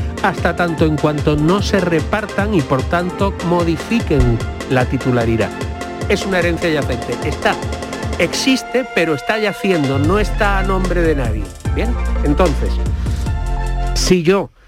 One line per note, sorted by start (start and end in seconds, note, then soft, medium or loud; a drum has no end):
0.00 0.36 A#1 loud
0.00 0.36 F3 medium
0.00 0.35 A#3 medium
0.00 0.40 A#3 medium
0.00 0.38 C4 medium
0.00 0.40 D4 medium
0.00 0.35 F4 medium
0.00 0.36 G4 loud
0.00 0.35 A4 medium
0.00 0.39 A4 loud
0.00 0.35 D5 medium
0.00 0.35 A#5 medium
0.00 riser medium
0.17 snare medium
0.17 closed hi-hat medium
0.36 0.66 F1 loud
0.36 1.35 F3 medium
0.36 1.35 A3 medium
0.36 0.65 C4 medium
0.36 1.36 C4 medium
0.36 0.65 F4 medium
0.36 1.37 G4 medium
0.36 0.65 A4 medium
0.36 0.65 E5 medium
0.36 1.36 E5 medium
0.36 0.54 F5 medium
0.36 0.65 A5 loud
0.36 kick loud
0.36 snare medium
0.36 closed hi-hat medium
0.58 closed hi-hat medium
0.68 2.00 F1 loud
0.68 1.96 C4 medium
0.68 1.96 F4 medium
0.68 1.96 A4 medium
0.68 1.96 E5 medium
0.68 1.96 A5 medium
0.68 0.84 A5 medium
0.68 closed hi-hat medium
0.78 kick medium
0.78 closed hi-hat medium
0.88 1.04 F5 medium
0.98 snare medium
0.98 closed hi-hat medium
1.18 kick loud
1.18 snare medium
1.18 closed hi-hat medium
1.28 1.36 D5 loud
1.37 1.76 F3 medium
1.37 1.76 A3 medium
1.37 1.76 C4 medium
1.37 1.77 G4 medium
1.37 1.55 A4 loud
1.37 1.76 E5 medium
1.37 closed hi-hat medium
1.48 snare medium
1.48 closed hi-hat medium
1.58 kick loud
1.58 closed hi-hat medium
1.69 1.85 A4 medium
1.77 1.96 F3 medium
1.77 1.96 A3 medium
1.77 1.96 C4 medium
1.77 1.96 E4 medium
1.77 1.97 G4 medium
1.77 snare medium
1.77 closed hi-hat medium
1.98 2.27 D#1 medium
1.98 2.03 D#3 medium
1.98 2.04 A#3 medium
1.98 2.04 C4 medium
1.98 2.27 C4 loud
1.98 2.04 D4 medium
1.98 2.26 G4 medium
1.98 2.04 G4 loud
1.98 2.26 A#4 medium
1.98 2.26 D#5 medium
1.98 2.26 A5 loud
1.98 kick loud
1.98 snare medium
1.98 closed hi-hat medium
2.19 closed hi-hat medium
2.29 3.28 D#1 loud
2.29 3.28 C4 medium
2.29 3.28 G4 medium
2.29 3.28 A#4 medium
2.29 2.35 C5 medium
2.29 3.28 D#5 medium
2.29 3.28 C6 medium
2.29 snare medium
2.29 closed hi-hat medium
2.39 2.45 C5 medium
2.39 kick medium
2.39 closed hi-hat medium
2.59 snare medium
2.59 closed hi-hat medium
2.79 kick loud
2.79 snare medium
2.79 closed hi-hat medium
2.98 3.37 D#3 medium
2.98 3.37 A#3 medium
2.98 3.37 C4 medium
2.98 3.37 D4 medium
2.98 3.38 G4 medium
2.98 closed hi-hat medium
3.09 3.17 A4 medium
3.09 closed hi-hat medium
3.19 3.26 A4 medium
3.19 kick loud
3.19 closed hi-hat medium
3.29 3.58 D#2 loud
3.29 3.57 C4 medium
3.29 3.57 G4 medium
3.29 3.36 A4 medium
3.29 3.57 A#4 medium
3.29 3.57 D#5 medium
3.29 3.57 A#5 medium
3.38 3.57 D#3 medium
3.38 3.57 A#3 medium
3.38 3.57 C4 medium
3.38 3.58 D4 medium
3.38 3.58 G4 loud
3.38 3.59 A4 medium
3.38 snare medium
3.38 closed hi-hat medium
3.58 4.37 F3 medium
3.58 4.38 A3 medium
3.58 4.39 C4 medium
3.58 3.88 C4 medium
3.58 3.88 F4 medium
3.58 3.88 A4 medium
3.58 3.88 E5 medium
3.58 4.39 E5 medium
3.58 3.76 F5 medium
3.58 3.88 A5 medium
3.58 kick medium
3.58 snare medium
3.58 closed hi-hat medium
3.62 4.40 G4 medium
3.80 snare medium
3.80 closed hi-hat medium
3.90 4.39 C4 medium
3.90 4.39 F4 medium
3.90 4.39 A4 medium
3.90 4.39 E5 medium
3.90 4.06 A5 medium
3.90 4.39 A5 medium
3.90 closed hi-hat medium
4.00 kick medium
4.00 snare medium
4.00 closed hi-hat medium
4.10 4.27 F5 medium
4.20 snare medium
4.20 closed hi-hat medium
4.38 4.68 F1 medium
4.38 5.17 F3 medium
4.38 5.18 A3 medium
4.38 5.19 C4 medium
4.38 4.68 C4 medium
4.38 4.68 F4 medium
4.38 4.68 A4 medium
4.38 4.68 E5 medium
4.38 5.20 E5 medium
4.38 4.57 F5 medium
4.38 4.68 A5 medium
4.38 kick loud
4.38 snare medium
4.38 closed hi-hat medium
4.42 5.20 G4 medium
4.60 snare medium
4.60 closed hi-hat medium
4.71 5.19 C4 medium
4.71 5.19 F4 medium
4.71 5.19 A4 medium
4.71 5.19 E5 medium
4.71 4.87 A5 medium
4.71 5.19 A5 medium
4.71 closed hi-hat medium
4.80 kick loud
4.80 snare medium
4.80 closed hi-hat medium
4.90 5.07 F5 medium
5.01 snare medium
5.01 closed hi-hat medium
5.19 5.49 A#1 medium
5.19 5.98 F3 medium
5.19 5.99 A3 medium
5.19 6.00 C4 medium
5.19 5.49 C4 medium
5.19 5.49 F4 medium
5.19 6.01 G4 medium
5.19 5.49 A4 medium
5.19 5.49 E5 medium
5.19 6.00 E5 medium
5.19 5.37 F5 medium
5.19 5.49 A5 medium
5.19 kick loud
5.19 snare medium
5.19 closed hi-hat medium
5.41 snare medium
5.41 closed hi-hat medium
5.51 5.99 A#1 loud
5.51 6.00 C4 medium
5.51 6.00 F4 medium
5.51 6.00 A4 medium
5.51 6.00 E5 medium
5.51 6.00 A5 medium
5.51 5.67 A5 medium
5.51 closed hi-hat medium
5.61 kick medium
5.61 snare medium
5.61 closed hi-hat medium
5.71 5.88 F5 medium
5.81 snare medium
5.81 closed hi-hat medium
5.99 6.79 F3 medium
5.99 6.80 A3 medium
5.99 6.80 C4 medium
5.99 6.29 C4 medium
5.99 6.29 F4 medium
5.99 6.81 G4 medium
5.99 6.29 A4 medium
5.99 6.29 E5 medium
5.99 6.81 E5 medium
5.99 6.18 F5 medium
5.99 6.29 A5 loud
5.99 kick loud
5.99 snare medium
5.99 closed hi-hat medium
6.22 snare medium
6.22 closed hi-hat medium
6.31 6.80 A#1 loud
6.31 6.80 C4 medium
6.31 6.80 F4 medium
6.31 6.80 A4 medium
6.31 6.80 E5 medium
6.31 6.48 A5 medium
6.31 6.80 A5 medium
6.31 closed hi-hat medium
6.42 kick loud
6.42 snare medium
6.42 closed hi-hat medium
6.52 6.68 F5 medium
6.62 snare medium
6.62 closed hi-hat medium
6.80 7.19 F3 medium
6.80 7.20 A3 medium
6.80 7.21 C4 medium
6.80 7.10 C4 medium
6.80 7.21 E4 medium
6.80 7.10 F4 medium
6.80 7.10 A4 medium
6.80 7.10 E5 medium
6.80 6.98 F5 medium
6.80 7.10 A5 loud
6.80 kick loud
6.80 snare medium
6.80 closed hi-hat medium
6.84 7.22 G4 medium
6.92 snare medium
7.02 snare loud
7.02 closed hi-hat medium
7.12 7.21 C4 medium
7.12 7.21 F4 medium
7.12 7.21 A4 medium
7.12 7.21 E5 medium
7.12 7.20 A5 medium
7.12 7.21 A5 medium
7.12 snare medium
7.12 closed hi-hat medium
7.20 7.59 F3 medium
7.20 7.60 A3 medium
7.20 7.50 C4 medium
7.20 7.61 C4 medium
7.20 7.61 E4 medium
7.20 7.50 F4 medium
7.20 7.62 G4 medium
7.20 7.50 A4 medium
7.20 7.50 E5 medium
7.20 7.38 F5 medium
7.20 7.50 A5 loud
7.20 kick loud
7.20 snare loud
7.20 closed hi-hat medium
7.32 snare medium
7.42 snare medium
7.42 closed hi-hat medium
7.52 7.61 C4 medium
7.52 7.61 F4 medium
7.52 7.61 A4 medium
7.52 7.61 E5 medium
7.52 7.61 A5 loud
7.52 7.61 A5 medium
7.52 snare medium
7.60 7.99 F3 medium
7.60 8.00 A3 medium
7.60 8.01 C4 medium
7.60 7.90 C4 medium
7.60 8.02 E4 medium
7.60 7.90 F4 medium
7.60 7.90 A4 medium
7.60 7.90 E5 medium
7.60 7.79 F5 medium
7.60 7.90 A5 loud
7.60 kick loud
7.60 snare medium
7.60 closed hi-hat medium
7.64 8.02 G4 medium
7.73 snare medium
7.82 snare loud
7.82 closed hi-hat medium
7.93 8.01 C4 medium
7.93 8.01 F4 medium
7.93 8.01 A4 medium
7.93 8.01 E5 medium
7.93 8.01 A5 medium
7.93 snare medium
7.93 closed hi-hat medium
8.01 8.31 F2 loud
8.01 8.40 F3 medium
8.01 8.41 A3 medium
8.01 8.41 C4 medium
8.01 8.31 C4 medium
8.01 8.42 E4 medium
8.01 8.31 F4 medium
8.01 8.42 G4 medium
8.01 8.31 A4 medium
8.01 8.31 E5 medium
8.01 8.19 F5 loud
8.01 8.31 A5 medium
8.01 kick loud
8.01 snare loud
8.01 closed hi-hat medium
8.13 snare medium
8.23 snare medium
8.23 closed hi-hat medium
8.33 8.41 F2 loud
8.33 8.41 C4 medium
8.33 8.41 F4 medium
8.33 8.41 A4 medium
8.33 8.41 E5 medium
8.33 8.41 A5 medium
8.33 snare medium
8.43 8.60 F5 medium
8.63 8.80 F5 medium
8.83 9.00 F5 loud
9.04 9.20 F5 medium
9.24 9.40 F5 loud
9.44 9.60 F5 medium
9.64 9.80 F5 loud
9.74 snare medium
9.84 10.00 F5 medium
9.84 snare medium
9.94 mid tom medium
10.04 10.32 F1 loud
10.04 10.32 C4 medium
10.04 10.32 F4 medium
10.04 10.32 A4 medium
10.04 10.32 E5 medium
10.04 10.20 F5 medium
10.04 10.32 A5 loud
10.04 kick loud
10.04 closed hi-hat medium
10.04 crash loud
10.04 impact medium
10.24 closed hi-hat medium
10.34 11.42 F1 loud
10.34 11.44 C4 medium
10.34 11.44 F4 medium
10.34 11.44 A4 medium
10.34 11.44 E5 medium
10.34 11.44 A5 medium
10.34 10.51 A5 medium
10.44 closed hi-hat medium
10.55 10.71 F5 medium
10.64 closed hi-hat medium
10.85 snare loud
10.85 closed hi-hat medium
11.05 11.21 D5 loud
11.05 kick medium
11.05 closed hi-hat medium
11.25 kick loud
11.25 closed hi-hat medium
11.45 open hi-hat medium
11.50 closed hi-hat medium
11.55 closed hi-hat medium
11.60 closed hi-hat medium
11.65 11.93 A#1 loud
11.65 11.93 A#3 loud
11.65 11.93 F4 medium
11.65 11.93 A4 medium
11.65 11.82 A4 medium
11.65 11.93 D5 medium
11.65 11.93 G5 loud
11.65 kick loud
11.65 closed hi-hat medium
11.85 closed hi-hat medium
11.95 13.24 A#1 medium
11.95 13.24 A#3 medium
11.95 13.24 F4 medium
11.95 13.24 A4 medium
11.95 12.13 C5 medium
11.95 13.24 D5 medium
11.95 13.24 A#5 medium
11.95 13.24 D6 medium
12.05 closed hi-hat medium
12.15 12.56 A4 medium
12.15 cross-stick medium
12.26 closed hi-hat medium
12.46 snare loud
12.46 closed hi-hat medium
12.66 closed hi-hat medium
12.86 kick loud
12.86 closed hi-hat medium
13.06 kick loud
13.06 open hi-hat medium
13.11 closed hi-hat medium
13.16 closed hi-hat medium
13.21 closed hi-hat medium
13.26 13.54 F1 medium
13.26 13.54 C4 medium
13.26 13.54 F4 medium
13.26 13.54 A4 medium
13.26 13.54 E5 medium
13.26 13.43 F5 medium
13.26 13.54 A5 loud
13.26 kick loud
13.26 closed hi-hat medium
13.46 closed hi-hat medium
13.56 14.10 F1 loud
13.56 14.10 C4 medium
13.56 14.10 F4 medium
13.56 14.10 A4 medium
13.56 14.10 E5 medium
13.56 13.73 A5 medium
13.56 14.10 A5 medium
13.67 closed hi-hat medium
13.77 13.93 F5 loud
13.87 closed hi-hat medium
14.07 snare loud
14.07 closed hi-hat medium